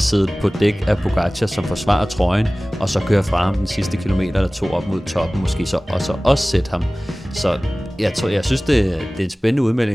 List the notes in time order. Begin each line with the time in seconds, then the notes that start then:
Already playing: D#3 A#3 F4 D5
0.00 muted clean electric guitar stroke, kick, closed hi-hat
0.16 muted clean electric guitar stroke
0.27 D#2 F3 D4 D#4 F4 A#4 D#5 C6, closed hi-hat
0.42 F4 A#4 D#5 A#5, closed hi-hat
0.54 G5, muted clean electric guitar stroke, snare, clap, closed hi-hat
0.70 G2, muted clean electric guitar stroke, closed hi-hat
0.81 A1 F4 A#4 D#5, kick, open hi-hat
0.97 A#1, muted clean electric guitar stroke, closed hi-hat
1.09 C#2 E3 F#3 B3 D#4 E4 F#4 B4 D#5 E5, kick, closed hi-hat
1.36 muted clean electric guitar stroke, closed hi-hat
1.51 C#3 F#4 B4 E5, closed hi-hat
1.63 C#2 F#3 D#4 E4 B4, snare, clap, closed hi-hat
1.79 muted clean electric guitar stroke
1.91 F#3 D#4 E4 F#4 B4 E5, kick, open hi-hat
2.06 muted clean electric guitar stroke, closed hi-hat
2.18 G#4 E5, muted clean electric guitar stroke, kick, closed hi-hat
2.33 F#4 D#5, muted clean electric guitar stroke
2.45 B1 F#4 B4 E5, kick, closed hi-hat
2.60 E4 F#4 B4 C#5 E5, closed hi-hat
2.72 D#4 B4, snare, clap, closed hi-hat
2.88 C#2 B3 G#4, muted clean electric guitar stroke
3.00 A#1 C#3 G#3 C#4 D#4 G#4 C5 C#5 D#5, open hi-hat
3.15 G#1, muted clean electric guitar stroke, closed hi-hat
3.27 A#1 G#4 C#5 D#5, kick, closed hi-hat
3.43 closed hi-hat
3.54 muted clean electric guitar stroke, kick, closed hi-hat
3.70 A#2 G#4 C#5 D#5, closed hi-hat
3.81 F2 G#3 C#4 D#4 C5, snare, clap, closed hi-hat
3.97 muted clean electric guitar stroke
4.09 G#3 C#4 D#4 G#4 C5 C#5 D#5, kick, open hi-hat
4.24 muted clean electric guitar stroke, closed hi-hat
4.36 muted clean electric guitar stroke, kick, snare
4.51 muted clean electric guitar stroke
4.63 C#2 G#3 C#4 D#4 G#4 C5 C#5 D#5, snare
4.79 G#4 C#5 D#5, snare
4.91 muted clean electric guitar stroke, snare
5.06 D#2, muted clean electric guitar stroke
5.18 F1 G#4 C#5 D#5, snare
5.33 G1, muted clean electric guitar stroke, snare
5.45 F1 D#3 G#3 A#3 D#4 G4 G#4 A#4 D#5, kick, splash
5.72 muted clean electric guitar stroke, closed hi-hat
5.88 F2 G#4 A#4 D#5, closed hi-hat
5.99 C2 G#3 D#4 G4 A#4, snare, clap, closed hi-hat
6.15 muted clean electric guitar stroke
6.27 G#3 D#4 G4 G#4 A#4 D#5, kick, open hi-hat
6.42 muted clean electric guitar stroke, closed hi-hat
6.54 muted clean electric guitar stroke, kick, closed hi-hat
6.70 muted clean electric guitar stroke
6.81 G#1 G#3 D#4 G4 G#4 A#4 D#5, kick, closed hi-hat
6.96 G#4 A#4 D#5, closed hi-hat
7.08 muted clean electric guitar stroke, snare, clap, closed hi-hat
7.24 C2, muted clean electric guitar stroke, closed hi-hat
7.36 G#1 G#4 A#4 D#5, open hi-hat
7.51 A#1, closed hi-hat
7.63 C2 D#3 F3 A#3 D4 D#4 F4 A#4 D5 D#5, kick, closed hi-hat
7.79 closed hi-hat
7.90 muted clean electric guitar stroke, closed hi-hat
8.06 C3 F4 A#4 D#5, closed hi-hat
8.17 G2 F3 D4 D#4 A#4, snare, clap, closed hi-hat
8.33 muted clean electric guitar stroke
8.45 F3 D4 D#4 F4 A#4 D#5, kick, open hi-hat
8.60 muted clean electric guitar stroke, closed hi-hat
8.72 muted clean electric guitar stroke, kick, closed hi-hat
8.88 muted clean electric guitar stroke
8.99 D#2 F3 D4 D#4 F4 A#4 D#5, closed hi-hat
9.15 A#4 D#5, closed hi-hat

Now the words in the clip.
siddet på dæk af Pogacar, som forsvarer trøjen, og så køre fra ham den sidste kilometer eller to op mod toppen måske, så, og så også sætte ham. Så jeg, tror, jeg synes, det, det er en spændende udmelding.